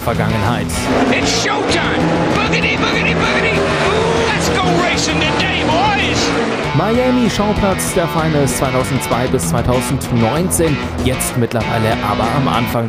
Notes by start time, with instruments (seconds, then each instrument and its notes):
Already playing: distorted electric guitar E2
0.00 fingered electric bass E1, distorted electric guitar E2
0.12 fingered electric bass E1, distorted electric guitar E2, kick, ride
0.17 distorted electric guitar E2
0.28 fingered electric bass D2, distorted electric guitar D3, kick
0.42 fingered electric bass E1, distorted electric guitar E2, kick, ride
0.46 distorted electric guitar E2
0.74 fingered electric bass B1, distorted electric guitar B2, kick, ride
0.89 fingered electric bass E1, distorted electric guitar E2, kick
0.94 distorted electric guitar E2
1.07 snare, ride
1.21 fingered electric bass A#1, distorted electric guitar A#2, kick
1.38 ride
1.68 fingered electric bass A1, distorted electric guitar A2, kick, ride
1.85 fingered electric bass E1, distorted electric guitar E2, kick
1.99 fingered electric bass E1, distorted electric guitar E2, kick, ride
2.15 fingered electric bass E1, distorted electric guitar E2, kick
2.29 fingered electric bass E1, distorted electric guitar E2, snare, ride
2.45 fingered electric bass E1, distorted electric guitar E2, kick
2.60 fingered electric bass E1, distorted electric guitar E2, kick, ride
2.76 fingered electric bass G1, distorted electric guitar G2, kick
2.91 fingered electric bass E1, distorted electric guitar E2, kick, ride
3.07 fingered electric bass E1, distorted electric guitar E2, kick
3.23 fingered electric bass B1, distorted electric guitar B2, kick, ride
3.39 fingered electric bass E1, distorted electric guitar E2, kick
3.55 snare, ride
3.71 fingered electric bass D2, distorted electric guitar D3, kick
3.86 fingered electric bass E1, distorted electric guitar E2, kick, ride
4.01 fingered electric bass E1, distorted electric guitar E2, kick
4.17 fingered electric bass E1, distorted electric guitar E2, kick, crash
4.32 fingered electric bass E1, distorted electric guitar E2, kick
4.47 fingered electric bass E1, distorted electric guitar E2, kick, ride
4.63 fingered electric bass E1, distorted electric guitar E2, kick
4.77 fingered electric bass B1, distorted electric guitar B2, snare, ride
4.93 fingered electric bass E1, distorted electric guitar E2, kick
5.08 fingered electric bass E1, distorted electric guitar E2, kick, ride
5.22 fingered electric bass D2, distorted electric guitar D3, kick
5.38 fingered electric bass E1, distorted electric guitar E2, kick, ride
5.68 fingered electric bass B1, distorted electric guitar B2, kick, ride
5.86 fingered electric bass E1, distorted electric guitar E2, kick
6.02 snare, ride
6.16 fingered electric bass A#1, distorted electric guitar A#2, kick
6.33 ride
6.63 fingered electric bass D2, distorted electric guitar D3, kick, ride
6.94 fingered electric bass B1, distorted electric guitar B2, kick, ride
7.24 fingered electric bass E1, distorted electric guitar E2, snare, ride
7.56 fingered electric bass A1, distorted electric guitar A2, kick, ride
7.71 fingered electric bass E1, distorted electric guitar E2, kick
7.87 fingered electric bass D2, distorted electric guitar D3, kick, ride
8.19 fingered electric bass E1, distorted electric guitar E2, kick, ride
8.49 fingered electric bass G1, distorted electric guitar G2, snare, ride
8.65 fingered electric bass A1, distorted electric guitar A2, kick
8.80 fingered electric bass G1, distorted electric guitar G2, kick, ride
8.96 fingered electric bass D2, distorted electric guitar D3, kick
9.11 fingered electric bass E1, distorted electric guitar E2, kick, ride
9.27 fingered electric bass E1, distorted electric guitar E2, kick
9.43 fingered electric bass E1, distorted electric guitar E2, kick, ride
9.57 fingered electric bass E1, distorted electric guitar E2, kick
9.71 fingered electric bass B1, distorted electric guitar B2, snare, ride
9.86 fingered electric bass E1, distorted electric guitar E2, kick
10.04 fingered electric bass E1, distorted electric guitar E2, kick, ride
10.17 fingered electric bass D2, distorted electric guitar D3, kick
10.22 distorted electric guitar D3
10.33 fingered electric bass E1, distorted electric guitar E2, kick, ride
10.65 fingered electric bass B1, distorted electric guitar B2, kick, ride
10.82 fingered electric bass E1, distorted electric guitar E2, kick
10.98 snare, ride
11.12 fingered electric bass A#1, distorted electric guitar A#2, kick
11.29 ride
11.60 fingered electric bass D2, distorted electric guitar D3, kick, ride
11.92 fingered electric bass B1, distorted electric guitar B2, kick, ride
12.22 fingered electric bass E1, distorted electric guitar E2, snare, ride
12.54 fingered electric bass A1, distorted electric guitar A2, kick, ride
12.69 fingered electric bass E1, distorted electric guitar E2, kick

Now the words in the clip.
Vergangenheit. It's showtime! Boogity, boogity, boogity! Miami Schauplatz der Finals 2002 bis 2019, jetzt mittlerweile aber am Anfang